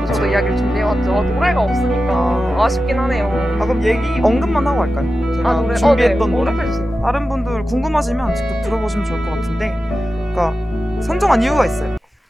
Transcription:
Already playing: A1 A2 A3 D4 F#4 A4 C#5 D5 E5
0.09 B1 D3 B4 D5
0.28 F#3 B5
0.37 B4
0.48 B3 D5
0.63 F#4
0.69 D4 B5
0.89 F#2 B3 B4
1.10 F#3 B5
1.15 F#3
1.29 D3 F#5
1.43 B4
1.49 F#3 B5
1.68 F#2 B3 B4 F#5
1.89 D4 F#5
1.96 B4
2.10 B3 F#5
2.23 F#4
2.30 F#3 B5
2.50 F#2 D3 B4
2.71 F#3
2.78 F#3
2.90 B3 F#5
3.05 B4
3.12 D4
3.31 B1 E3 E4 B4
3.53 G#3 E5
3.61 B4
3.74 B3 G#4
3.89 E4
3.95 E4 E5
4.16 B2 B3 E4
4.37 G#3 E5
4.45 G#3
4.58 E3 B4
4.73 B4
4.78 G#3 E5
4.99 B2 B3 E4
5.20 E4 B4
5.28 B4
5.41 B3 B4
5.55 E4
5.62 G#3 E5
5.82 B2 E3 E4 B4
6.03 G#3
6.11 G#3
6.24 B3 B4
6.37 B4
6.45 E4
6.64 A1 C#5
6.92 E5
7.20 E4
7.47 E2
7.72 A3
7.99 E5
8.08 D5
8.27 E2 C#5 E5
8.54 E5
8.68 E4
8.82 E4
9.09 E2
9.36 A3
9.63 E5
9.90 A1 F#4 D5
10.18 D5
10.43 F#4
10.70 A2 F#4
10.97 A3
11.11 C#5
11.23 D5
11.31 E5
11.50 A2 D5
11.77 D5

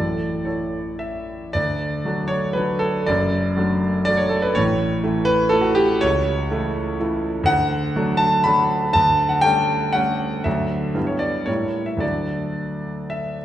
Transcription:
Already playing: A1 A2 E3 A3 E4 A4 D5
0.45 E4 A4 C#5
0.99 E5
1.53 D2 D5
2.05 F#3 A3 D4
2.28 C#5
2.53 F#3 A3 D4 B4
2.79 A4
3.06 F#1 F#2 D5
3.56 F#3 A3 D4
4.05 F#3 A3 D4 D5
4.17 C#5
4.29 A4
4.42 B4
4.55 A1 A2 C#5
5.04 E3 A3 E4
5.25 B4
5.49 E3 A3 E4 A4
5.61 F#4
5.75 G4
6.01 C#2 C#5
6.51 E3 A3 E4
7.00 E3 A3 E4
7.43 D2 F#5
7.96 F#3 A3 D4
8.17 A5
8.44 F#3 A3 D4 B5
8.93 D2 A5
9.29 F#5
9.41 G3 A3 C#4 G5
9.93 G3 A3 C#4 F#5
10.44 D2 F#3 A3 D4 E5
10.95 G2 G3 B3 E4
11.07 C#5
11.19 D5
11.46 A2 G3 A#3 E4 C#5
11.86 E5
11.97 D2 F#3 A3 D4 D5
13.10 E5

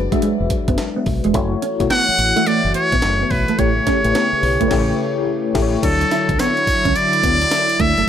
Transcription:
Already playing: F#3 G#3 D4 F#4 B4 D5
0.11 G#3 D4 F#4 E5, kick, closed hi-hat
0.22 G#3, closed hi-hat
0.40 E1
0.50 muted clean electric guitar stroke, kick, closed hi-hat
0.68 F#1 B3, kick, closed hi-hat
0.78 snare, closed hi-hat
0.96 B3
1.06 B1, muted clean electric guitar stroke, kick, open hi-hat
1.24 E1 G#3, closed hi-hat
1.34 F#1 E3 A3 E4 F#4 C#5, kick, closed hi-hat
1.52 muted clean electric guitar stroke
1.62 C#4, closed hi-hat
1.80 B1 A3 E4 F#4 C#5, kick, closed hi-hat
1.90 B3 F#5, snare, closed hi-hat
2.08 muted clean electric guitar stroke, muted fingered electric bass stroke
2.19 A1, closed hi-hat
2.36 A3 E4 F#4 E5, closed hi-hat
2.46 A3 D5, closed hi-hat
2.65 F#1
2.74 C#5, muted clean electric guitar stroke, closed hi-hat
2.92 A1 B3, kick, closed hi-hat
3.02 F#1, snare, closed hi-hat
3.21 B3
3.31 B1 B4, muted clean electric guitar stroke, kick, open hi-hat
3.48 A3, closed hi-hat
3.58 A1 C#3 A3 E4 G4 C#5, kick, closed hi-hat
3.76 muted clean electric guitar stroke
3.87 C#4, kick, snare, closed hi-hat
4.04 A1 A3 E4 G4 B4, closed hi-hat
4.12 B3 C#5, snare, closed hi-hat
4.33 muted fingered electric bass stroke, muted clean electric guitar stroke
4.43 B1, open hi-hat
4.60 A3 E4 G4 B4, kick, closed hi-hat
4.68 A1 A3 E4 G4 C#5, kick, snare, crash
4.78 C#5
5.54 A1 A3 E4 G4, kick, snare, crash
5.62 C#5
5.83 D2 D3 F#3 D4 E4 A4 C#5, kick, closed hi-hat, crash, tambourine
6.01 muted clean electric guitar stroke, closed hi-hat
6.11 E4, snare, closed hi-hat, tambourine
6.29 C#2 C#4, kick, closed hi-hat
6.39 B3 C#5, snare, closed hi-hat, tambourine
6.57 muted clean electric guitar stroke, closed hi-hat
6.67 muted fingered electric bass stroke, kick, open hi-hat, tambourine
6.85 C#2 C#4, kick, closed hi-hat
6.96 D5, closed hi-hat, tambourine
7.13 closed hi-hat
7.23 D2 F#3 B3 D4 E4 D5, kick, closed hi-hat, tambourine
7.42 closed hi-hat
7.51 muted clean electric guitar stroke, snare, closed hi-hat, tambourine
7.69 closed hi-hat
7.80 D2 A3 E5, kick, closed hi-hat
7.97 F#1 A3, closed hi-hat

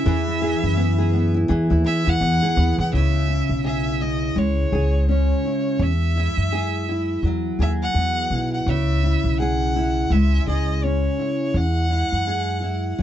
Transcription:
Already playing: C#4 E4 E5
0.06 E2 E3 G#4
0.28 E4
0.42 G#4
0.63 F#2 E4
0.77 B3
0.98 G#4
1.13 B3
1.34 E4
1.48 E2 E3 G#4
1.70 D#2 E4
1.84 G#4 E5
2.06 E2 E4 F#5
2.20 E2 B3
2.43 G#4
2.57 D#2 B3
2.78 E2 E4 F#5
2.93 C#2 C#3 E5
3.28 E4
3.50 B1
3.65 G#4 E5
4.01 E4 D#5
4.36 C#2 G#3 C#5
4.72 C#2 G#4
5.08 C#4 C#5
5.45 E4
5.79 E2 E5
6.17 E4
6.37 F#2
6.52 G#4
6.89 E4
7.23 E2 F#3
7.59 D#2 G#4 E5
7.83 F#5
7.94 E2 B3
8.30 B1 E4
8.54 F#5
8.66 C#2 C#3 E5
9.04 E4
9.24 B1
9.40 G#4 F#5
9.76 E4
10.10 C#2 G#3 E5
10.47 C#2 G#4 D#5
10.83 C#4 C#5
11.19 E4
11.54 E2 F#5
11.90 E4
12.12 F#2
12.27 G#4
12.62 E4
12.98 E2 F#3

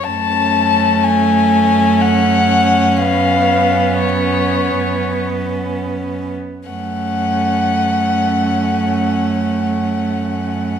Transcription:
0.03 F#2 A3 C#4 A5
1.04 G#5
2.00 F#5
2.97 B3 F5
4.00 C#5
6.69 F#2 A3 C#4 F#5

